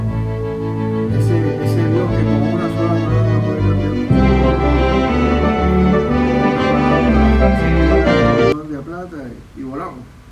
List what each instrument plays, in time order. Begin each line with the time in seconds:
0.07 double bass section A1, cello section A2, timpani A2, trombone section E3 A3, french horn section C#4 A4, viola section C#4, violin section E4 A4
0.25 viola section C#4, violin section E4 A4
0.42 viola section C#4, violin section E4 A4
0.58 cello section A2, viola section C#4, violin section E4 A4
0.75 viola section C#4, violin section E4 A4
0.92 viola section C#4, violin section E4 A4
1.09 double bass section A1, cello section A2, timpani A2, trombone section D3 B3, viola section D4, french horn section D4 G4, violin section G4 B4
1.25 viola section D4, violin section G4 B4
1.42 viola section D4, violin section G4 B4
1.58 cello section A2, viola section D4, violin section G4 B4
1.75 viola section D4, violin section G4 B4
1.91 viola section D4, violin section G4 B4
2.08 double bass section A1, cello section A2, trombone section E3 A3, french horn section C#4 E4, viola section E4, violin section A4 C#5
2.24 viola section E4, violin section A4 C#5
2.40 viola section E4, violin section A4 C#5
2.57 cello section A2, viola section E4, violin section A4 C#5
2.73 viola section E4, violin section A4 C#5
2.90 viola section E4, violin section A4 C#5
3.06 double bass section A1, cello section A2, trombone section D#3 F#3, french horn section B3 F#4, viola section F#4, violin section B4 D#5
3.25 viola section F#4, violin section B4 D#5
3.41 viola section F#4, violin section B4 D#5
3.57 double bass section G1, cello section G2, trombone section D3 G3, viola section F4, french horn section F4, violin section B4 D5
3.76 viola section F4, violin section B4 D5
3.92 cello section B3, viola section F4, violin section B4 D5
4.09 double bass section C2, timpani C3, cello section C4, viola section E4, clarinet G4, violin section C5 G5, oboe E5, flute G5, tam-tam
4.26 viola section G4, violin section E5
4.41 trombone section E3 G3, cello section C4, french horn section E4 G4, viola section E4, trumpet C5, violin section C5 G5
4.59 double bass section C2, cello section D4, viola section G4, violin section E5
4.75 cello section C4, viola section E4, violin section C5 G5
4.90 trombone section E3 G3, french horn section E4 G4, viola section G4, trumpet C5, violin section E5
5.09 double bass section D2, cello section B3, viola section D4, violin section A4 F#5, clarinet A4, flute F#5
5.25 violin section F#4 D5, viola section F#4
5.40 trombone section D3 F#3, cello section A3, viola section D4, french horn section A4, violin section A4, trumpet D5
5.44 violin section F#5
5.59 double bass section D2, cello section F#3, viola section F#4, violin section F#4 D5
5.76 viola section D4, violin section A4 F#5
5.91 trombone section D3 F#3, cello section A3, viola section F#4, violin section F#4 D5, french horn section A4, trumpet D5
6.08 double bass section D2, cello section B3, clarinet G4, violin section G4 B4, viola section B4, oboe D5, flute G5
6.26 viola section G4, violin section B4 D5
6.41 trombone section D3 G3, cello section B3, french horn section G4 B4, violin section G4 B4, viola section B4, trumpet D5
6.58 double bass section D2, cello section C4, viola section G4, violin section B4 D5
6.74 cello section B3, violin section G4 B4, viola section B4
6.90 trombone section D3 G3, french horn section G4 B4, viola section G4, violin section B4 D5, trumpet D5
7.07 double bass section C2, cello section A3, viola section E4, oboe C5, violin section C5 G5
7.24 viola section G4, violin section E5
7.40 trombone section C3 G3, cello section G3, viola section E4, french horn section G4 C5, violin section C5 G5, trumpet E5
7.56 double bass section C2, cello section E3, viola section G4, violin section E5
7.73 viola section E4, violin section C5 G5
7.89 trombone section C3 G3, viola section G4, french horn section G4 C5, trumpet E5, violin section E5
8.05 double bass section A#1, trombone section D3 A#3, cello section C4, french horn section F4 A#4, clarinet A#4, viola section A#4, oboe D5, violin section D5, trumpet D5, flute F5
8.22 double bass section A#1, cello section A#3, violin section F4, clarinet A#4, viola section A#4, oboe D5, flute F5
8.38 double bass section A#1, cello section G4, viola section A#4, clarinet A#4, violin section A#4, oboe D5, flute F5